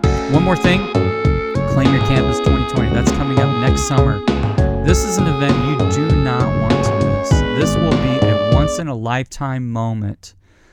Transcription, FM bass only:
0.04 F#1
0.34 F#1
0.64 F#1
0.95 F#2
1.25 F#1
1.55 F#1
1.70 F#1
1.85 F#1
2.16 C#2
2.46 C#2
2.76 C#2
2.92 C#2
3.07 C#2
3.37 C#3
3.67 C#2
3.98 C#3
4.28 C#2
4.58 F#1
5.19 F#1
5.49 F#1
5.80 F#2
6.10 F#1
6.40 F#1
6.55 F#1
6.70 F#1
7.01 F#1
7.31 G#1
7.61 G#1
7.76 G#1
7.91 G#1
8.22 G#2
8.52 G#1

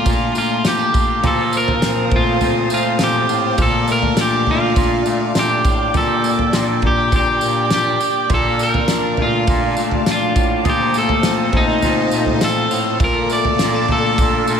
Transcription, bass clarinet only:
0.06 A#2
0.35 A#2
0.65 A#2
1.23 A#2
1.82 A#2
2.12 A#2
2.41 A#2
2.70 A#2
2.99 A#2
3.29 A2
3.58 A#2
4.17 A#2
4.47 A#2
4.76 A#2
5.05 A#2
5.35 A#2
5.64 A2
5.94 A#2
6.53 A#2
6.83 A#2
7.12 A#2
7.42 A#2
7.72 A#2
8.30 A#2
8.89 A#2
9.19 A#2
9.48 A#2
9.77 A#2
10.06 A#2
10.36 A2
10.65 A#2
11.24 A#2
11.53 A#2
11.83 A#2
12.12 A#2
12.41 A#2
12.70 A2
13.00 A#2
13.59 A#2
13.88 A#2
14.18 A#2
14.48 A#2

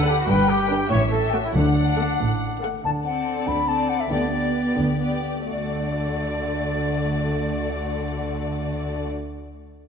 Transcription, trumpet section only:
0.08 G4
0.19 F#4
0.28 B4
0.49 G4
0.90 C#5
1.12 A4
1.33 F#4
1.45 E4
1.55 D4

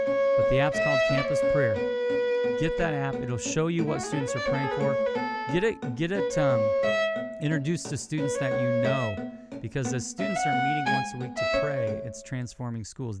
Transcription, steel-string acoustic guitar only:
0.07 C#4
0.41 B3
0.74 A3
1.09 B3
1.42 C#4
1.76 B3
2.10 C#4
2.44 B3
2.78 G#3
3.13 B3
3.45 C#4
3.79 A3
4.12 C#4
4.47 B3
4.81 A3
5.15 B3
5.49 C#4
5.82 B3
6.15 C#4
6.49 B3
6.83 G#3
7.16 B3
7.51 C#4
7.85 muted steel-string acoustic guitar stroke
8.18 C#4
8.51 B3
8.84 A3
9.17 B3
9.52 C#4
9.85 B3
10.19 C#4
10.52 B3
10.86 G#3
11.20 B3
11.54 C#4
11.87 A3

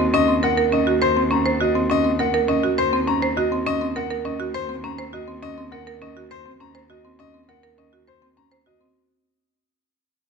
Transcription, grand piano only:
0.14 D#5
0.44 F#5
0.73 D#5
1.02 C5
1.32 A#5
1.61 D#5
1.91 D#5
2.20 F#5
2.49 D#5
2.78 C5
3.08 A#5
3.37 D#5
3.66 D#5
3.97 F#5
4.25 D#5
4.54 C5
4.84 A#5
5.14 D#5
5.43 D#5
5.72 F#5
6.02 D#5
6.31 C5
6.61 A#5
6.90 D#5
7.20 D#5
7.49 F#5
7.78 D#5
8.08 C5
8.37 A#5
8.67 D#5

